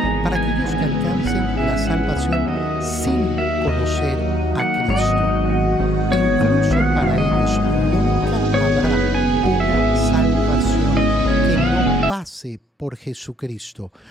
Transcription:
Already playing: clean electric guitar B3 D#4, pedal steel guitar A#5
0.03 analog synth bass G#1, string machine C#3 G#3 B3 E4, clean electric guitar E3 G#4
0.34 clean electric guitar B3, pedal steel guitar G#5
0.64 analog synth bass G#1, clean electric guitar B3
0.80 clean electric guitar C#4
0.95 clean electric guitar B3
1.25 analog synth bass G#1, clean electric guitar C#4, pedal steel guitar F#5
1.55 clean electric guitar G#4, pedal steel guitar E5
1.85 clean electric guitar C#4, pedal steel guitar F#5
2.16 analog synth bass C#2, clean electric guitar B3
2.33 pedal steel guitar E5
2.45 analog synth bass D#2, string machine D#3 F#3 A#3 F#4, clean electric guitar F#3 F#4, pedal steel guitar D#5
2.77 clean electric guitar A#3
3.07 analog synth bass D#2
3.38 clean electric guitar A#3, pedal steel guitar E5
3.67 analog synth bass D#2, clean electric guitar D#4, pedal steel guitar D#5
3.98 clean electric guitar F#4
4.28 clean electric guitar D#4
4.58 clean electric guitar A#3, pedal steel guitar F#5
4.87 analog synth bass G#1, string machine D#3 G#3 B3 F#4, clean electric guitar F#3 F#4, pedal steel guitar D#5
5.19 clean electric guitar D#4
5.50 clean electric guitar F#4
5.80 analog synth bass G#1, clean electric guitar D#4
6.10 clean electric guitar B3, pedal steel guitar C#5
6.40 analog synth bass G#1, clean electric guitar D#4
6.70 analog synth bass A#1, clean electric guitar B3, pedal steel guitar F#5
7.01 analog synth bass F#1, clean electric guitar F#4
7.18 pedal steel guitar D#5
7.31 analog synth bass G#1, clean electric guitar F#3 F#4, string machine G#4
7.62 clean electric guitar D#4
7.92 clean electric guitar F#4
8.22 analog synth bass G#1, clean electric guitar D#4
8.53 clean electric guitar B3, pedal steel guitar C#5
8.83 analog synth bass F#1, clean electric guitar D#4, pedal steel guitar B4
9.14 clean electric guitar B3, pedal steel guitar G#5
9.43 analog synth bass F#1, clean electric guitar F#4
9.60 pedal steel guitar E5
9.73 analog synth bass G#1, string machine C#3 G#3 E4, clean electric guitar B3 G#4
10.05 clean electric guitar C#4
10.35 clean electric guitar G#4
10.65 analog synth bass G#1, clean electric guitar C#4
10.96 clean electric guitar B3, pedal steel guitar D#5
11.25 analog synth bass G#1, clean electric guitar C#4, pedal steel guitar C#5
11.56 analog synth bass A#1, clean electric guitar B3, pedal steel guitar F#5
11.86 analog synth bass F#1, clean electric guitar G#4
12.03 pedal steel guitar E5

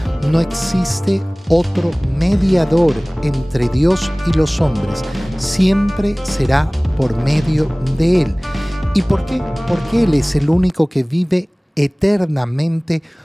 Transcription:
0.05 wobble bass G1, tine electric piano A#3 D4 F4 A4, tenor saxophone C4, kick
0.22 tenor saxophone C4, closed hi-hat
0.34 wobble bass F1, tine electric piano A#3 D4 F4 A4
0.51 tenor saxophone A#3, closed hi-hat
0.62 snare
0.90 analog synth bass G2, tine electric piano A#3 D4 F4 A4
1.07 closed hi-hat
1.36 closed hi-hat
1.39 closed hi-hat
1.41 closed hi-hat
1.44 closed hi-hat
1.47 kick, closed hi-hat
1.51 closed hi-hat
1.56 closed hi-hat
1.60 analog synth bass G2, closed hi-hat
1.64 closed hi-hat
1.75 snare
1.92 analog synth bass A#1, kick, closed hi-hat
2.04 kick
2.21 closed hi-hat
2.32 wobble bass G1, tine electric piano A#3 D4 F4 A4, kick, crash
2.49 closed hi-hat
2.60 wobble bass F1, tine electric piano A#3 D4 F4 A4
2.77 closed hi-hat
2.89 snare
3.06 closed hi-hat
3.17 analog synth bass F1, tine electric piano A#3 D4 F4 A4
3.34 closed hi-hat
3.62 tine electric piano A#3 D4 F4 A4, closed hi-hat
3.73 kick
3.90 tenor saxophone D4, closed hi-hat
4.02 analog synth bass G1, tenor saxophone D4, snare
4.19 tenor saxophone D4, closed hi-hat
4.30 tenor saxophone D4, kick
4.47 analog synth bass A#1, closed hi-hat
4.58 wobble bass G1, tine electric piano A#3 D4 F4 A4, tenor saxophone C4, kick
4.75 tenor saxophone C4, closed hi-hat
4.86 wobble bass F1, tine electric piano A#3 D4 F4 A4, tenor saxophone C4
5.04 closed hi-hat
5.15 snare
5.32 closed hi-hat
5.43 analog synth bass F1, tine electric piano A#3 D4 F4 A4
5.60 closed hi-hat
5.72 tenor saxophone D4
5.89 tenor saxophone D4, closed hi-hat
6.17 tenor saxophone C4, closed hi-hat
6.28 analog synth bass G1, tenor saxophone C4, snare
6.45 kick, closed hi-hat
6.56 kick
6.73 analog synth bass D2, closed hi-hat
6.85 wobble bass G1, tine electric piano A#3 D4 F4 A4, kick
7.02 closed hi-hat
7.13 wobble bass F1, tine electric piano A#3 D4 F4 A4
7.30 closed hi-hat
7.35 snare
7.58 closed hi-hat
7.70 analog synth bass F1, tine electric piano A#3 D4 F4 A4
7.87 closed hi-hat
8.15 tine electric piano A#3 D4 F4 A4, closed hi-hat
8.26 kick
8.43 tenor saxophone D4, closed hi-hat
8.54 analog synth bass G1, tenor saxophone D4, snare
8.71 tenor saxophone D4, closed hi-hat
8.83 tenor saxophone D4, kick
9.00 analog synth bass A#1, closed hi-hat
9.11 wobble bass G1, tine electric piano A#3 D4 F4 A4, tenor saxophone C4, kick
9.28 tenor saxophone C4, closed hi-hat
9.39 wobble bass F1, tine electric piano A#3 D4 F4 A4
9.56 tenor saxophone A#3, closed hi-hat
9.68 snare
9.73 snare
9.77 snare
9.85 snare, closed hi-hat
9.87 snare
9.92 wobble bass G1, tine electric piano A#3 D4 F4 A4, snare
10.13 closed hi-hat
10.41 closed hi-hat
10.53 kick

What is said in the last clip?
no existe otro mediador entre Dios y los hombres. Siempre será por medio de Él. ¿Y por qué? Porque Él es el único que vive eternamente